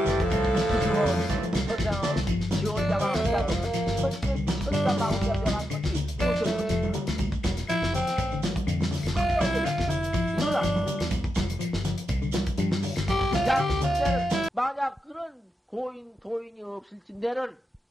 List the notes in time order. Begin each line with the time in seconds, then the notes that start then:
Already playing: G2 E3 G3 G4
0.05 F1 A3 C4, snare, closed hi-hat, low conga, shekere
0.19 A2 F3 A4, kick, closed hi-hat, shekere
0.25 F3
0.30 C2 A3 C4, muted clean electric guitar stroke, kick, closed hi-hat, high conga, claves, shekere
0.44 kick, shekere
0.55 E3, snare, closed hi-hat, high conga, shekere
0.69 E1 A3 C4, kick, snare, closed hi-hat, shekere
0.80 D3, closed hi-hat, high conga, claves, shekere
0.93 A3 C4, closed hi-hat, high conga, shekere
1.03 F2, snare, open hi-hat, low conga, shekere
1.17 E3, snare, high conga, claves, shekere
1.29 E3 A3 C4, kick, snare, closed hi-hat, high conga, low conga, shekere
1.42 F3, closed hi-hat, shekere
1.53 C2, snare, closed hi-hat, high conga, low conga, claves, shekere
1.67 A3 C4, snare, shekere
1.78 F1 E3, kick, snare, high conga, claves, shekere
1.91 snare, shekere
2.02 D3 A3 C4, muted clean electric guitar stroke, snare, low conga, shekere
2.16 C2, snare, shekere
2.26 G1 F3, kick, closed hi-hat, high conga, claves, shekere
2.40 snare, shekere
2.51 D3, snare, closed hi-hat, high conga, shekere
2.65 snare, closed hi-hat, shekere
2.75 G1 F3 D4, closed hi-hat, high conga, claves, shekere
2.88 high conga, shekere
2.99 G3 C4, closed hi-hat, low conga, shekere
3.13 E2 A3, snare, closed hi-hat, claves, shekere
3.24 A#3, kick, closed hi-hat, high conga, low conga, shekere
3.37 kick, shekere
3.42 D3
3.48 F1, kick, snare, closed hi-hat, high conga, claves, shekere
3.52 F3
3.61 A#3, snare, closed hi-hat, shekere
3.74 F3, muted fingered electric bass stroke, snare, closed hi-hat, high conga, claves, shekere
3.86 G1, snare, shekere
3.97 F3, closed hi-hat, low conga, shekere
4.10 snare, closed hi-hat, shekere
4.22 C2, kick, closed hi-hat, high conga, claves, shekere
4.35 D3, shekere
4.47 E3, snare, closed hi-hat, high conga, shekere
4.61 kick, snare, closed hi-hat, shekere
4.71 G2 D3 D4, snare, closed hi-hat, claves, shekere
4.86 snare, high conga, shekere
4.96 D3 G3, snare, open hi-hat, low conga, shekere
5.10 G1, snare, closed hi-hat, high conga, claves, shekere
5.21 kick, closed hi-hat, high conga, shekere
5.34 kick, shekere
5.46 D2 C3, kick, snare, closed hi-hat, high conga, claves, shekere
5.58 snare, closed hi-hat, shekere
5.70 D3, closed hi-hat, high conga, claves, shekere
5.83 D2, kick, snare, shekere
5.94 D3, closed hi-hat, low conga, shekere
6.08 closed hi-hat, shekere
6.19 F1 F3 D4, kick, closed hi-hat, high conga, claves, shekere
6.33 snare, shekere
6.44 E3 A3, snare, closed hi-hat, high conga, shekere
6.58 closed hi-hat, high conga, shekere
6.69 F1 F3, snare, closed hi-hat, claves, shekere
6.82 high conga, shekere
6.93 G3, closed hi-hat, low conga, shekere
7.07 D2, snare, closed hi-hat, claves, shekere
7.18 kick, closed hi-hat, high conga, low conga, shekere
7.32 kick, shekere
7.43 E1, kick, snare, closed hi-hat, high conga, claves, shekere
7.57 snare, closed hi-hat, shekere
7.67 F3 E4, muted fingered electric bass stroke, closed hi-hat, high conga, claves, shekere
7.82 F1, snare, shekere
7.93 F3 C4, closed hi-hat, low conga, shekere
8.07 snare, closed hi-hat, shekere
8.17 A1, kick, closed hi-hat, high conga, claves, shekere
8.31 D3, shekere
8.43 E3, snare, closed hi-hat, high conga, shekere
8.56 kick, closed hi-hat, high conga, shekere
8.67 F2 D3, closed hi-hat, high conga, claves, shekere
8.80 snare, high conga, shekere
8.91 D3, snare, open hi-hat, low conga, shekere
9.03 F1, snare, closed hi-hat, claves, shekere
9.16 F4, kick, closed hi-hat, high conga, shekere
9.30 kick, shekere
9.39 C2 E4, kick, closed hi-hat, high conga, low conga, claves, shekere
9.43 snare
9.54 closed hi-hat, shekere
9.64 D3 F4, snare, closed hi-hat, high conga, claves, shekere
9.78 F1, kick, snare, shekere
9.88 D3 E4, closed hi-hat, low conga, shekere
10.03 closed hi-hat, shekere
10.13 G1 F3, kick, closed hi-hat, high conga, claves, shekere
10.27 shekere
10.37 E3, snare, closed hi-hat, high conga, shekere
10.41 D4
10.50 closed hi-hat, high conga, shekere
10.61 G1 F3, snare, closed hi-hat, high conga, claves, shekere
10.76 high conga, shekere
10.86 G3, closed hi-hat, low conga, shekere
10.99 E2, snare, closed hi-hat, claves, shekere
11.10 kick, closed hi-hat, high conga, shekere
11.24 kick, shekere
11.35 F1, kick, snare, closed hi-hat, high conga, low conga, claves, shekere
11.48 closed hi-hat, shekere
11.59 F3, closed hi-hat, high conga, claves, shekere
11.73 G1, snare, shekere
11.84 F3, snare, closed hi-hat, low conga, shekere
11.98 closed hi-hat, shekere
12.09 C2, kick, closed hi-hat, high conga, claves, shekere
12.22 D3, shekere
12.32 E3, snare, closed hi-hat, high conga, shekere
12.46 kick, closed hi-hat, shekere
12.58 G2 F3, closed hi-hat, high conga, claves, shekere
12.71 snare, high conga, shekere
12.83 D3, open hi-hat, low conga, shekere
12.96 G1, snare, closed hi-hat, claves, shekere
13.08 G4, kick, closed hi-hat, high conga, shekere
13.21 kick, shekere
13.32 D2 C3 F4, kick, snare, closed hi-hat, high conga, low conga, claves, shekere
13.45 snare, closed hi-hat, shekere
13.56 D3 G4, closed hi-hat, high conga, claves, shekere
13.69 D2, kick, snare, shekere
13.80 D3 F4, closed hi-hat, low conga, shekere
13.94 closed hi-hat, shekere
14.05 F1 F3, kick, closed hi-hat, high conga, claves, shekere
14.18 shekere
14.30 E4, snare, closed hi-hat, high conga, shekere
14.44 closed hi-hat, shekere